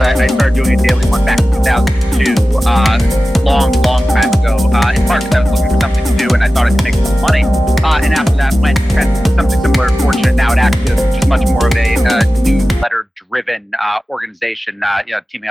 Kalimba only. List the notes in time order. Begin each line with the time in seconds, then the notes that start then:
Already playing: D#5
0.17 C5
1.38 A#4
2.38 C5
3.12 C5
3.36 A#4
3.61 C5
3.85 D#5
4.10 G5
5.32 D#5
6.31 F5
7.05 F5
7.30 D#5
8.27 F5
9.01 F5
9.26 A#4
10.25 C5
10.98 C5
11.60 A#4
11.96 C5
12.71 G#4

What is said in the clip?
I, I started doing a daily one back in 2002. Uh, long, long time ago, uh, in part because I was looking for something to do and I thought I could make a little money. Uh, and after that, went kind of something similar at Fortune and now at Axios, which is much more of a, a newsletter driven uh, organization, uh, you know, teaming